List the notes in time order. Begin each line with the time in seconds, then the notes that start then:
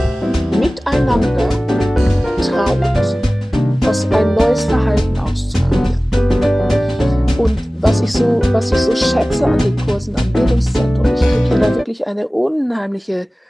Already playing: G4 C5 E5
0.04 A2, brush sweep
0.22 G3 B3 C4 E4
0.33 E2, kick, snare, hi-hat pedal
0.52 F#3 A3 C4 E4, snare
0.63 D2, brush sweep, kick, snare
0.92 C2 F#4 A4 C5, kick, snare, hi-hat pedal
1.01 A1
1.10 F#1 F#3 A3 B3 E4, snare
1.21 B1 D4 F#4 B4, brush sweep, kick, snare
1.38 D4 F#4 A4, snare
1.50 A1, kick, snare, hi-hat pedal
1.68 F#3 A3 B3 D4 G4, snare
1.78 G1 D4 F#4 A4, brush sweep, kick, snare
1.96 F#3 A3 B3 D4 F#4 B4, kick, ride
2.06 F#1, hi-hat pedal
2.24 F4 A#4, muted upright bass stroke, snare
2.37 D2 F3 G#3 C4 D4, brush sweep, kick, snare
2.52 F4 G#4 C5
2.66 C2, kick, snare, hi-hat pedal
2.82 F5, snare
2.94 G2 F3 G#3 B3 F4 B4 D5, brush sweep, kick, snare
3.23 G#2, kick, snare, hi-hat pedal
3.41 snare
3.52 C3 D#3 G3 A#3 D4, brush sweep, kick, snare
3.81 G2 C4 D#4 C5, kick, snare, hi-hat pedal
4.00 snare
4.10 F2 D#3 G3 A#3 D4 G4 A#4 D5, brush sweep, kick, snare
4.39 D#2 D4 A#4 D5, kick, snare, hi-hat pedal
4.57 snare
4.68 C2 A3 C4 D#4 A4, brush sweep, kick, snare
4.97 F1, kick, snare, hi-hat pedal
5.15 snare
5.26 G1, brush sweep, kick, snare
5.54 F1, kick, snare, hi-hat pedal
5.71 D3 F#3 G3 B3, snare
5.83 E1, brush sweep, kick, snare
6.12 F#1 B4, kick, snare, hi-hat pedal
6.17 B3 G4
6.30 D3 F#3 G3 B3, snare
6.41 G1 D4 B4 D5, brush sweep, kick, snare
6.45 G4
6.59 D3 F#3 G3 B3
6.69 A1 D4 G4 D5, kick, snare, hi-hat pedal
6.88 snare
6.99 B1 D3 F#3 A3 C#4 D4 A4 C#5, brush sweep, kick, snare
7.27 D2, kick, snare, hi-hat pedal
7.45 kick, snare
7.56 E2, brush sweep, kick, snare
7.85 G#2 F3 G#3 B3 D4, kick, snare, hi-hat pedal
8.04 snare
8.14 A2 E3 G3 B3 C4, brush sweep, kick, snare
8.41 G2 B3 G4 B4, kick, snare, hi-hat pedal
8.61 snare
8.72 E2 C4 E4 G4 C5, brush sweep, kick, snare
8.89 muted upright bass stroke, snare
9.01 D2 E3 G3 B3 C4 G4 C5, kick, snare, hi-hat pedal
9.20 snare
9.30 C#2 G#3 B3 E4 G#4, brush sweep, kick, snare
9.39 B1
9.46 G#1 E3 G#3 B3 D#4
9.59 B1, kick, snare, hi-hat pedal
9.77 snare
9.87 F#1, brush sweep, kick, snare
10.17 A#1, kick, snare, hi-hat pedal
10.35 F#3 A3 B3 E4, snare
10.46 B1, brush sweep, kick, snare
10.56 snare
10.66 snare
10.75 C2 A3 D4 A4, kick, snare, hi-hat pedal
11.04 D2 B3 D4 F#4 B4, brush sweep, kick, snare
11.21 B3 D4 B4, kick, crash
11.31 B1, hi-hat pedal
11.51 G3 B3 C4 E4, snare
11.60 A1 C4 E4 G4 C5, brush sweep, kick, snare
11.77 D4 D5, muted upright bass stroke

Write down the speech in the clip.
miteinander traut, was ein neues Verhalten auszuprobieren. Und was ich so, was ich so schätze an den Kursen am Bildungszentrum, ich kriege ja da wirklich eine unheimliche